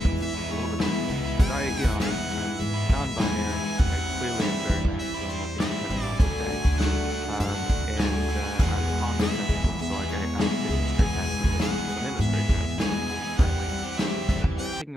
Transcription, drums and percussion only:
0.05 kick medium
0.20 closed hi-hat medium
0.51 closed hi-hat medium
0.80 snare loud
0.80 closed hi-hat medium
1.09 closed hi-hat medium
1.39 kick loud
1.39 closed hi-hat loud
1.69 closed hi-hat medium
1.84 kick medium
2.00 snare loud
2.00 closed hi-hat loud
2.30 closed hi-hat medium
2.60 closed hi-hat loud
2.90 kick medium
2.90 closed hi-hat medium
3.20 snare loud
3.20 closed hi-hat loud
3.49 closed hi-hat medium
3.79 kick loud
3.79 closed hi-hat loud
4.10 closed hi-hat medium
4.39 snare loud
4.39 closed hi-hat medium
4.70 kick medium
4.70 closed hi-hat medium
4.85 kick medium
5.00 closed hi-hat medium
5.29 closed hi-hat medium
5.60 snare loud
5.60 closed hi-hat loud
5.90 closed hi-hat medium
6.20 kick loud
6.20 closed hi-hat loud
6.50 closed hi-hat medium
6.65 kick medium
6.80 snare loud
6.80 closed hi-hat loud
7.10 closed hi-hat medium
7.40 closed hi-hat loud
7.69 kick medium
7.69 closed hi-hat medium
7.99 snare loud
7.99 closed hi-hat loud
8.15 snare soft
8.29 closed hi-hat medium
8.59 kick loud
8.59 crash medium
8.89 closed hi-hat medium
9.19 snare loud
9.19 closed hi-hat medium
9.49 kick medium
9.49 closed hi-hat medium
9.64 kick medium
9.79 closed hi-hat medium
10.09 closed hi-hat medium
10.39 snare loud
10.39 closed hi-hat medium
10.70 closed hi-hat medium
10.99 kick loud
10.99 closed hi-hat medium
11.30 closed hi-hat medium
11.44 kick medium
11.59 snare loud
11.59 closed hi-hat loud
11.89 closed hi-hat medium
12.20 closed hi-hat loud
12.49 kick medium
12.49 closed hi-hat medium
12.80 snare loud
12.80 closed hi-hat loud
13.09 closed hi-hat medium
13.39 kick loud
13.39 closed hi-hat loud
13.69 closed hi-hat medium
13.99 snare loud
13.99 closed hi-hat loud
14.29 kick medium
14.29 closed hi-hat medium
14.44 kick medium
14.60 closed hi-hat medium

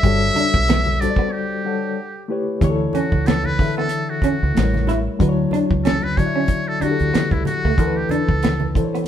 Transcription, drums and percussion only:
0.03 kick loud
0.03 closed hi-hat medium
0.03 muted conga soft
0.35 closed hi-hat medium
0.35 high conga medium
0.54 kick loud
0.68 finger snap medium
0.68 snare loud
0.68 closed hi-hat medium
0.85 high conga medium
1.02 closed hi-hat medium
1.02 muted conga soft
1.02 low conga soft
1.16 kick medium
2.61 kick loud
2.61 closed hi-hat medium
2.93 closed hi-hat medium
2.93 high conga medium
3.12 kick medium
3.26 finger snap medium
3.26 snare loud
3.26 closed hi-hat medium
3.44 high conga medium
3.59 kick medium
3.59 open hi-hat soft
3.59 muted conga soft
3.59 low conga soft
3.89 closed hi-hat medium
4.22 kick medium
4.22 closed hi-hat medium
4.22 muted conga soft
4.22 high conga soft
4.57 finger snap medium
4.57 snare loud
4.57 closed hi-hat medium
4.74 snare soft
4.74 high conga medium
4.87 snare soft
4.87 closed hi-hat medium
4.87 low conga medium
5.20 kick loud
5.20 closed hi-hat medium
5.51 closed hi-hat medium
5.51 high conga medium
5.71 kick medium
5.85 finger snap medium
5.85 snare loud
5.85 closed hi-hat medium
6.02 high conga medium
6.17 kick medium
6.17 closed hi-hat medium
6.17 muted conga soft
6.17 low conga medium
6.46 kick medium
6.46 closed hi-hat medium
6.46 muted conga soft
6.80 closed hi-hat medium
6.80 high conga soft
6.99 closed hi-hat soft
7.14 finger snap medium
7.14 snare loud
7.14 closed hi-hat medium
7.14 muted conga soft
7.31 kick medium
7.31 high conga medium
7.45 closed hi-hat medium
7.45 low conga medium
7.78 kick loud
7.78 closed hi-hat medium
7.78 muted conga soft
8.09 closed hi-hat medium
8.09 muted conga soft
8.09 high conga medium
8.29 kick medium
8.42 finger snap medium
8.42 snare loud
8.42 closed hi-hat medium
8.42 muted conga soft
8.60 high conga medium
8.75 kick medium
8.75 closed hi-hat medium
8.75 low conga soft
8.95 closed hi-hat soft
9.04 muted conga soft

